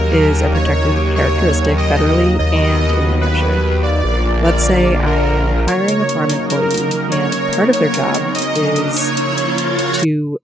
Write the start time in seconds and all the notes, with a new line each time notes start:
Already playing: D#2 C#3 F#3 A#3 D#4 A#4
0.54 C#5
1.16 C#5
1.77 D#5
2.39 D#2 D#3 F#3 B3 F#4 B4 D#5
3.21 B4
3.83 D5
4.03 A#1 D3 F3 A#3 F4 A#4
4.44 D5
5.06 A#4
5.68 C#3 F#3 A#3 D#4 A#4 C#5, closed hi-hat, riser
5.88 closed hi-hat
6.09 closed hi-hat
6.29 open hi-hat
6.50 A#4, closed hi-hat
6.71 closed hi-hat
6.74 closed hi-hat
6.77 closed hi-hat
6.91 closed hi-hat
7.12 C#5, closed hi-hat
7.32 closed hi-hat
7.53 closed hi-hat
7.73 C#5, closed hi-hat
7.94 open hi-hat
8.14 closed hi-hat
8.35 D#5, closed hi-hat
8.39 closed hi-hat
8.42 closed hi-hat
8.55 closed hi-hat
8.76 closed hi-hat
8.97 C#3 F3 A#3 F4 C#5, closed hi-hat
9.17 closed hi-hat
9.38 closed hi-hat
9.58 open hi-hat
9.79 C#5, closed hi-hat
9.99 closed hi-hat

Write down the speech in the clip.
is a protected characteristic federally and in New Hampshire. Let's say I am hiring a farm employee, and part of their job is to